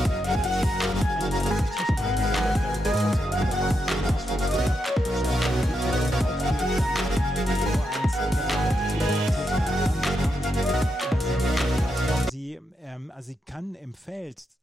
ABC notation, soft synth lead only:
X:1
M:4/4
L:1/16
Q:"Swing 16ths" 1/4=156
K:F#
V:1 name="Soft synth lead"
d2 f g f2 a2 z2 g2 z a a z | z a3 f2 f4 g2 z d3 | d2 f g f2 z8 d2 | f f c A3 z8 z2 |
d2 f g f2 a2 z2 g2 z a a z | z a3 f2 f4 g2 z d3 | d2 f g f2 z8 d2 | f f c A3 z8 z2 |]